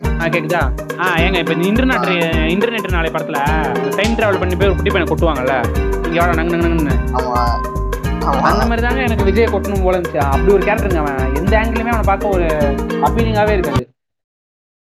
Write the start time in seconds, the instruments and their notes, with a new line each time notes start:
0.03 synth keys D#3 A#3 D4 G4, kora A#4, kick, shaker
0.21 shaker
0.33 kora C5, cross-stick, shaker
0.49 kora D5, shaker
0.61 kick, shaker
0.78 kora D#5, shaker
0.89 cross-stick, shaker
1.06 kora D5, cross-stick, shaker
1.17 synth keys F3 B3 D4 G4, kick, shaker
1.35 kora B4, shaker
1.46 synth keys F3 B3 D4 G4, cross-stick, shaker
1.63 kora D5, shaker
1.76 kick, cross-stick, shaker
1.92 kora D5, shaker
2.03 synth keys F3 B3 D4 G4, shaker
2.21 kora B4, shaker
2.31 synth keys D#3 A#3 C4 G4, kora G4, kick, shaker
2.50 shaker
2.61 kora A#4, cross-stick, shaker
2.78 kora C5, shaker
2.89 kick, shaker
3.07 kora D#5, shaker
3.18 synth keys D5, shaker
3.35 kora C5, cross-stick, shaker
3.46 synth keys F3 A#3 D#4 G#4 D#5, kick, shaker
3.64 kora A#4, shaker
3.74 synth keys F3 A#3 D#4 G4 G5, cross-stick, shaker
3.83 synth keys G#4
3.92 kora C5, shaker
4.04 synth keys G#5, kick, snare, shaker
4.21 mid tom, shaker
4.31 synth keys F3 A#3 D#4 G#4, kora A#4, shaker
4.42 floor tom
4.50 shaker
4.60 log drum bass D#2, synth keys D#3 A#3 D4 F4, kora A#4, kick, shaker
4.69 synth keys G4
4.79 shaker
4.90 kora C5, cross-stick, shaker
5.07 kora D5, shaker
5.18 kick, shaker
5.35 synth keys D4 A#4, kora D#5, shaker
5.47 synth keys D#4 C5, cross-stick, shaker
5.64 log drum bass D2, synth keys D4 A#4, kora D5, cross-stick, shaker
5.74 log drum bass G1, synth keys F3 B3 D4 G4, kick, shaker
5.92 kora B4, shaker
6.03 synth keys F3 B3 D4 F4, cross-stick, shaker
6.12 synth keys G4
6.21 log drum bass B1, kora D5, shaker
6.33 kick, cross-stick, shaker
6.49 kora D5, shaker
6.60 log drum bass B1, synth keys F3 B3 D4 F4, shaker
6.78 kora B4, shaker
6.89 log drum bass C2, synth keys D#3 A#3 C4 G4, kora G4, kick, shaker
7.07 shaker
7.19 kora A#4, cross-stick, shaker
7.35 log drum bass A#1, kora C5, shaker
7.47 kick, shaker
7.64 kora D#5, shaker
7.75 log drum bass G1, shaker
7.93 kora C5, cross-stick, shaker
8.03 log drum bass A#1, synth keys F3 A#3 D#4 G#4, kick, shaker
8.21 kora A#4, shaker
8.32 synth keys F3 A#3 D#4 G#4, cross-stick, shaker
8.49 log drum bass G#1, kora C5, shaker
8.62 kick, cross-stick, shaker
8.78 log drum bass A#1, shaker
8.89 synth keys F3 A#3 D#4 G#4, kora A#4, shaker
9.07 log drum bass D2, shaker
9.17 log drum bass D#2, synth keys D#3 A#3 D4 F#4, kora A#4, kick, shaker
9.26 synth keys G4
9.36 shaker
9.47 kora C5, cross-stick, shaker
9.64 kora D5, shaker
9.75 kick, shaker
9.93 kora D#5, shaker
10.04 cross-stick, shaker
10.21 log drum bass D2, kora D5, cross-stick, shaker
10.32 log drum bass G1, synth keys F3 B3 D4 G4, kick, shaker
10.50 kora B4, shaker
10.60 synth keys F3 B3 D4 G4, cross-stick, shaker
10.78 log drum bass B1, kora D5, shaker
10.90 kick, cross-stick, shaker
11.07 kora D5, shaker
11.17 log drum bass B1, synth keys F3 B3 D4 G4, shaker
11.36 kora B4, shaker
11.46 log drum bass C2, synth keys D3 A#3 C4 G4, kora G4, kick, shaker
11.52 synth keys D#3
11.64 shaker
11.76 kora A#4, cross-stick, shaker
11.92 log drum bass A#1, kora C5, shaker
12.04 synth keys A#3 G4, kick, shaker
12.21 synth keys D4 A#4, kora D#5, shaker
12.32 log drum bass G1, synth keys D#4 C5, shaker
12.49 synth keys G4 D#5, kora C5, cross-stick, shaker
12.60 log drum bass A#1, synth keys F3 A#3 D#4 G#4, kick, shaker
12.78 kora A#4, shaker
12.89 synth keys F3 A#3 D#4 A#4, cross-stick, shaker
13.06 log drum bass A#1, kora C5, shaker
13.19 log drum bass A#2, kick, cross-stick, shaker
13.35 shaker
13.46 log drum bass A#1, synth keys F3 A#3 D#4 F4, kora A#4, shaker
13.64 cross-stick, shaker
13.74 log drum bass D#2, synth keys D#3 A#3 D4, string section A#4 D5 G5 D6, kick, low conga, shaker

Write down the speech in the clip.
ஆ கேக்குதா? ஆ ஏங்க இப்ப இந்த இன்டர்நெட் இன்டர்நெட் நாளை படத்துல அந்த டைம் டிராவல் பண்ணி போய் ஒரு குட்டி பையனை கொட்டுவாங்கல்ல? நீங்க வாடா நங்கு நங்கு நங்குன்னு. அந்த மாதிரி தாங்க எனக்கு விஜய் கொட்டணும் போல இருந்துச்சு. அப்படி ஒரு கேரக்டருங்க அவன். எந்த ஆங்கிளுமே அவனை பார்க்க ஒரு அப்பீலிங்காவே இருக்காது.